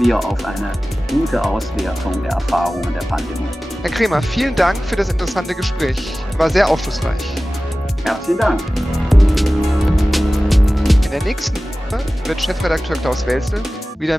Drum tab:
HH |x-x-x-x-x-x-x-o-|x-x-x-x-x-x-x-o-|x-x-x-x-x-x-x-o-|x-x-x-x-x-x-x-o-|
SH |--x---x---x---x-|--x---x---x---x-|--x---x---x--xx-|--x---x---x---x-|
SD |--o-o----oo-o---|--o-o-o----ooo--|--o-o----oo-o---|--o-o-o----ooo--|
T1 |----------------|----------------|-------------o--|----------------|
T2 |----------------|----------------|---------------o|----------------|
BD |o--o----o-o-----|o---------o-----|o--o------------|o---------o-----|

HH |x-x-x-x-x-x-x-o-|x-x-x-x-x-x-x-o-|x-x-x-x-x-x-x-o-|x-x-x-x-x-x-x-o-|
SH |--x---x---x---x-|--x---x---x---x-|--x---x---x---x-|--x---x---x---x-|
SD |--o-o----oo-o---|--o-o-o----ooo--|--o-o----oo-o---|--o-o-o----ooo--|
T1 |----------------|----------------|----------------|----------------|
T2 |----------------|----------------|----------------|----------------|
BD |o--o----o-o-----|o---------o-----|o--o----o-o-----|o---------o-----|

HH |x-x-x-x-x-x-x-o-|x-x-x-x-x-x-x-o-|
SH |--x---x---x---x-|--x---x---x---x-|
SD |--o-o----oo-o---|--o-o-o----ooo--|
T1 |----------------|----------------|
T2 |----------------|----------------|
BD |o--o----o-o-----|o---------o-----|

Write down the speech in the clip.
wir auf eine gute Auswertung der Erfahrungen der Pandemie. Herr Kremer, vielen Dank für das interessante Gespräch. War sehr aufschlussreich. Herzlichen Dank. In der nächsten Woche wird Chefredakteur Klaus Welzel wieder